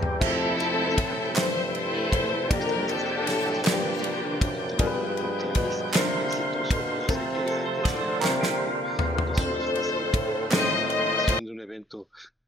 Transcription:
Already playing: E2 E3 G3 C4 G4 A5 A#5 C6 D6 E6
0.02 G5, floor tom
0.20 F2 C3 F3 A3 C4 E4 G4 G#4 A4 C5 E5 G5, kick, crash
0.27 A4
0.60 ride
0.98 A2, kick, ride
1.34 G2 F3 G4 A4 C5 E5, snare, clap, ride
1.74 E4 A4 C5, ride
2.12 E2, kick, ride
2.49 F2 F3 A#3 D4 F4 G4 A#4 D5, kick, ride
2.89 D4 A4, ride
3.27 A2, snare, ride
3.64 G2 A#3 D4 F4 G4 A#4 B4, snare, clap, ride
3.69 G4 C5
4.04 ride
4.41 F#2, kick, ride
4.78 G2 F3 G#3 B3 D4 F4 G4 G#4 A#4, kick, ride
4.86 B4
5.17 ride
5.55 B2, kick, ride
5.92 C3 D3 A#3 D4 F4 G4 A#4 C5, snare, clap, ride
6.32 ride
6.71 B2, kick, ride
7.08 C3 F3 A3 C4 F4 A4 A#4, kick, ride
7.15 C5
7.47 A4, ride
7.66 C5
7.84 D3 D5, kick, snare, ride
8.01 C5
8.20 C3 D3 A#3 C4 D4 F4 G4 A#4, clap
8.24 snare
8.41 G4, snare
8.99 E2, floor tom
9.18 floor tom
9.35 F2 A3 C4 D4 F4 A4 C5, kick, splash
9.39 A4 C5
9.75 ride
10.14 A2, kick, ride
10.50 A2 D#3 A3 C4 D#4 F4 A4 A#4 C5 D#5, snare, clap, ride
10.58 C5
10.89 C5 D#5, ride
11.28 A2, kick, ride

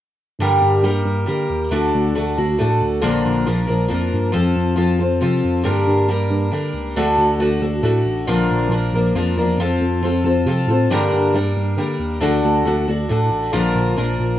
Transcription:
0.39 G2 D3 G3 A#3 G4 A#4
0.61 G2
0.83 G2 G3 A#3 G4 A#4
1.05 G2
1.26 D3 G3 A#3 G4 A#4
1.49 D#2
1.71 D2 D3 A3 D4 F#4 A4
1.94 D2
2.15 D2 A3 D4 F#4 A4
2.37 D2 D4 F#4 A4
2.58 A2 A3 D4 F#4 A4
2.81 D2
3.02 A#1 A#2 D3 F3 A#3 D4 A#4
3.25 A#1
3.46 A#1 F3 A#3 D4 A#4
3.67 A#1 F3 A#3 D4 A#4
3.88 F2 F3 A#3 D4 A#4
4.13 G2
4.32 F2 F3 C4 F4 A4
4.56 F2
4.76 F2 F3 C4 F4 A4
4.99 F2 C4 F4 A4
5.21 C3 F3 C4 F4 A4
5.44 F2
5.63 G2 D3 G3 A#3 D4 A#4
5.86 G2
6.08 G2 G3 A#3 D4 A#4
6.30 G2
6.51 D3 G3 A#3 D4 A#4
6.73 C#2
6.96 D2 D3 A3 D4 F#4 A4
7.17 D2
7.39 D2 A3 D4 F#4 A4
7.61 D2 D4 F#4 A4
7.82 A2 A3 D4 F#4 A4
8.05 A1
8.27 A#1 A#2 D3 F3 A#3 D4 A#4
8.49 A#1
8.70 A#1 F3 A#3 D4 A#4
8.92 A#1 A#3 D4 A#4
8.96 F3
9.15 F2 F3 A#3 D4 A#4
9.36 E2 F3 A#3 D4 A#4
9.58 F2 F3 C4 F4 A4
9.80 F2
10.02 F2 F3 C4 F4 A4
10.24 F2 C4 F4 A4
10.46 C3 F3 C4 F4 A4
10.67 A2 C4 F4 A4
10.90 G2 D3 G3 A#3 D4 A#4
11.13 G2
11.34 G2 G3 A#3 D4 A#4
11.56 G2
11.77 D3 G3 A#3 D4 A#4
11.99 D#2
12.20 D2 D3 A3 D4 F#4 A4
12.44 D2
12.65 D2 A3 D4 F#4 A4
12.87 D2 D4 F#4 A4
13.09 A2 A3 D4 F#4 A4
13.31 A1
13.53 A#1 A#2 D3 F3 A#3 D4 A#4
13.75 A#1
13.97 A#1 F3 A#3 D4 A#4
14.19 A#1

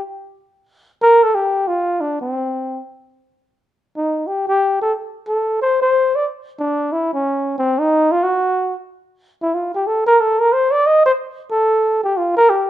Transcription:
1.02 A#4
1.23 A4
1.35 G4
1.68 F4
2.01 D4
2.21 C4
3.96 D#4
4.27 G4
4.48 G4
4.82 A4
5.28 A4
5.62 C5
5.82 C5
6.16 D5
6.60 D4
6.92 E4
7.14 C#4
7.58 C4
7.79 D#4
8.12 F4
8.23 F#4
9.42 E4
9.55 F4
9.75 G4
9.87 A4
10.06 A#4
10.20 A4
10.39 A#4
10.53 C5
10.72 D5
10.87 D#5
11.06 C5
11.51 A4
12.04 G4
12.17 F4
12.36 A#4
12.50 G4

